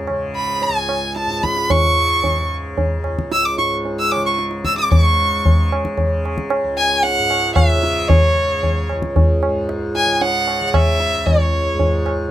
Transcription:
Already playing: tanpura C#2 G#2 C#3
0.07 tanpura C#3, tabla na
0.36 violin B5
0.62 violin G#5, tabla tin
0.68 tanpura C#2
0.89 tabla na
1.16 violin A5, tabla te
1.26 tanpura G#2
1.31 tabla te
1.43 violin B5, tabla ke
1.57 tabla te
1.70 violin C#6, tabla tin, tabla ge
1.84 tanpura C#3
2.24 tabla tin, tabla ge
2.41 tanpura C#3
2.78 tabla tin, tabla ge
2.99 tanpura C#2
3.04 tabla na
3.19 tabla ke
3.32 violin E6, tabla te
3.45 violin D6
3.57 tanpura G#2, violin C#6, tabla te
3.85 tabla tin
3.99 violin E6
4.12 violin D6, tabla na
4.16 tanpura C#3
4.26 violin C#6
4.39 tabla te
4.51 tabla te
4.65 violin E6, tabla ke
4.74 tanpura C#3
4.78 violin D6, tabla te
4.91 tanpura G#2, violin C#6, tabla tin, tabla ge
5.46 tabla tin, tabla ge
5.50 tanpura C#3
5.72 tabla na
5.85 tabla ke
5.97 tabla tin, tabla ge
6.06 tanpura C#3
6.25 tabla na
6.38 tabla ke
6.50 tabla na
6.64 tanpura C#2
6.78 violin G#5
7.03 violin F#5, tabla tin
7.19 tanpura G#2
7.30 tabla na
7.55 violin E5, tabla na, tabla ge
7.75 tanpura C#3
7.83 tabla te
8.08 violin C#5, tabla tin, tabla ge
8.34 tanpura C#3
8.63 tabla tin, tabla ge
8.89 tanpura C#2, tabla na
9.02 tabla ke
9.16 tabla tin, tabla ge
9.43 tabla na
9.48 tanpura G#2
9.69 tabla te
9.95 violin G#5, tabla te
10.06 tanpura C#3
10.15 violin G#5
10.21 violin F#5, tabla tin
10.47 tabla na
10.61 tanpura C#3
10.67 violin F#5
10.74 violin E5, tabla na, tabla ge
11.00 tabla te
11.16 tanpura C#2
11.26 violin C#5, tabla tin, tabla ge
11.75 tanpura G#2
11.79 tabla tin, tabla ge
12.06 tabla na
12.28 tanpura C#3

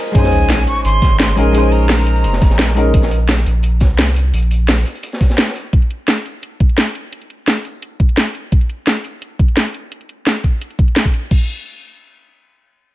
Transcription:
Already playing: grand piano G#3 D#4 F4 A#4 C5
0.07 shaker
0.12 sub bass A#1, grand piano G#3 C#4, flute G#5, kick, closed hi-hat, sub drop
0.16 grand piano D#4 C5
0.24 snare, closed hi-hat
0.32 closed hi-hat
0.49 snare, closed hi-hat
0.58 snare
0.67 flute C#6, closed hi-hat
0.85 sub bass G#1, flute C6, closed hi-hat
1.02 kick, snare, closed hi-hat
1.11 closed hi-hat
1.19 flute C6, snare, closed hi-hat
1.28 snare
1.35 sub bass A#1, grand piano G#3 C#4 D#4 A#4, flute G#5, closed hi-hat
1.51 grand piano G#3 C#4, closed hi-hat
1.55 grand piano D#4 C5
1.64 closed hi-hat
1.72 flute A#5, closed hi-hat
1.89 snare, closed hi-hat, open hi-hat
2.07 closed hi-hat
2.16 closed hi-hat
2.24 sub bass F1, closed hi-hat
2.33 snare
2.41 kick, snare, closed hi-hat
2.50 sub bass A#1, snare, closed hi-hat
2.58 snare, closed hi-hat
2.68 snare
2.75 grand piano G#3 C#4 D#4 A#4, closed hi-hat
2.94 sub bass A#1, kick, closed hi-hat
3.02 snare, closed hi-hat
3.11 closed hi-hat
3.29 snare, closed hi-hat
3.38 snare
3.46 sub bass A#1, closed hi-hat
3.63 closed hi-hat
3.80 sub bass C2, kick, snare, closed hi-hat
3.90 closed hi-hat
3.99 snare, closed hi-hat
4.08 snare
4.16 closed hi-hat
4.33 sub bass A#1, closed hi-hat
4.42 closed hi-hat
4.51 closed hi-hat
4.68 snare, closed hi-hat, open hi-hat
4.86 closed hi-hat
4.95 closed hi-hat
5.03 closed hi-hat
5.12 snare, closed hi-hat
5.21 kick, snare, closed hi-hat
5.30 snare, closed hi-hat
5.38 snare, closed hi-hat
5.48 snare
5.56 closed hi-hat
5.73 kick, closed hi-hat
5.82 closed hi-hat
5.91 closed hi-hat
6.08 snare, closed hi-hat
6.26 closed hi-hat
6.43 closed hi-hat
6.60 kick, closed hi-hat
6.69 closed hi-hat
6.78 snare, closed hi-hat
6.95 closed hi-hat
7.13 closed hi-hat
7.22 closed hi-hat
7.30 closed hi-hat
7.48 snare, closed hi-hat
7.65 closed hi-hat
7.82 closed hi-hat
8.00 kick, closed hi-hat
8.09 closed hi-hat
8.17 snare, closed hi-hat
8.35 closed hi-hat
8.52 kick, closed hi-hat
8.61 closed hi-hat
8.70 closed hi-hat
8.87 snare, closed hi-hat
9.05 closed hi-hat
9.22 closed hi-hat
9.39 kick, closed hi-hat
9.48 closed hi-hat
9.57 snare, closed hi-hat
9.74 closed hi-hat
9.92 closed hi-hat
10.01 closed hi-hat
10.09 closed hi-hat
10.27 snare, closed hi-hat
10.44 kick, closed hi-hat
10.62 closed hi-hat
10.70 closed hi-hat
10.79 kick, closed hi-hat
10.88 closed hi-hat
10.96 snare, closed hi-hat
11.05 kick
11.14 closed hi-hat
11.31 kick, crash

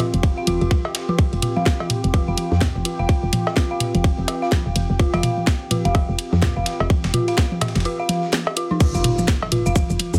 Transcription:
Already playing: ambient pad C4 F4 F5, synth texture G4
0.00 snare, ride
0.14 fm bass F1, closed hi-hat, high tom
0.23 kick, ride
0.37 synth bell F5
0.47 fm bass D#1, synth bell F4, closed hi-hat, high tom, ride
0.61 fm bass F1, synth bell F4, ride
0.71 synth bell F4, kick, high tom, ride
0.85 cowbell
0.95 snare, closed hi-hat, ride
1.09 synth bell F4, high tom
1.18 kick, high tom, ride
1.27 ambient pad G5
1.33 fm bass F1, ride
1.42 synth bell F4, closed hi-hat, mid tom, ride
1.56 synth bell F5, high tom
1.66 kick, snare, ride
1.80 high tom, cowbell
1.90 closed hi-hat, mid tom, ride
2.04 fm bass F1, closed hi-hat
2.14 synth bell F4, kick, high tom, ride
2.28 fm bass F1, synth bell F5
2.38 closed hi-hat, high tom, ride
2.52 fm bass F2, snare
2.61 kick, snare, mid tom, ride, cowbell
2.75 fm bass F1, high tom
2.85 synth bell F4, closed hi-hat, ride
2.99 fm bass F1, synth bell F5, high tom
3.09 kick, ride
3.23 fm bass F1
3.33 closed hi-hat, mid tom, high tom, ride
3.47 snare, cowbell
3.57 synth bell F4, kick, snare, high tom, ride
3.71 synth bell F5
3.80 snare, closed hi-hat, mid tom, ride
3.94 fm bass F1, closed hi-hat, high tom
4.04 kick, ride
4.18 fm bass F1, high tom
4.28 synth bell F4, snare, closed hi-hat, ride, cowbell
4.42 synth bell F5, snare
4.52 kick, snare, high tom, ride
4.66 fm bass D#1
4.76 fm bass F1, closed hi-hat, high tom, ride
4.90 fm bass F1
4.99 synth bell F4, kick, ride
5.14 fm bass F1, synth bell F5, high tom, ride, cowbell
5.23 closed hi-hat, mid tom, ride
5.37 high tom
5.47 kick, snare, ride
5.71 synth bell F4, closed hi-hat, mid tom, high tom, ride
5.85 fm bass F1, synth bell F5, closed hi-hat
5.95 kick, high tom, ride, cowbell
6.09 fm bass F1
6.18 closed hi-hat, ride
6.33 fm bass F2, snare, high tom
6.42 synth bell F4, kick, snare, mid tom, ride
6.56 fm bass F1, synth bell F5, high tom
6.66 snare, closed hi-hat, ride
6.80 fm bass F1, cowbell
6.90 kick, high tom, ride
7.04 fm bass F1, snare, ride
7.14 synth bell F4, closed hi-hat, mid tom, high tom
7.28 synth bell F5, ride
7.38 kick, snare, closed hi-hat, ride
7.52 high tom
7.61 snare, closed hi-hat, mid tom, ride, cowbell
7.68 snare, ride
7.75 fm bass F1, snare, closed hi-hat, high tom, ride
7.80 snare, ride
7.85 synth bell F4, ride
8.00 synth bell F5
8.09 snare, closed hi-hat, high tom, ride
8.23 snare
8.33 snare, high tom, ride
8.47 cowbell
8.56 synth bell F4, closed hi-hat, ride
8.71 synth bell D#4, high tom
8.80 synth bell F4, kick, crash, ride, impact, shaker
8.94 fm bass F1, synth bell F5, ride, shaker
9.04 closed hi-hat, mid tom, ride
9.18 high tom, shaker
9.28 kick, snare, ride, shaker
9.42 high tom, cowbell
9.52 synth bell F4, closed hi-hat, mid tom, ride
9.66 fm bass F1, synth bell F5, shaker
9.76 kick, high tom, ride, shaker
9.90 fm bass F1, shaker
9.99 closed hi-hat, high tom, ride
10.14 fm bass F2, snare, shaker

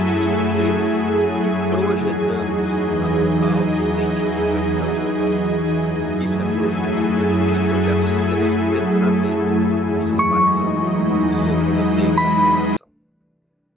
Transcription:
Already playing: ambient pad F#2 F#3 A3 E4 G#4
1.76 ambient pad E2 E3 D#4
5.72 ambient pad F#2 F#3 A3 E4 G#4
9.69 ambient pad E2 E3 F#3 G#3 D#4
10.19 synth bell C#6
12.18 synth bell B5

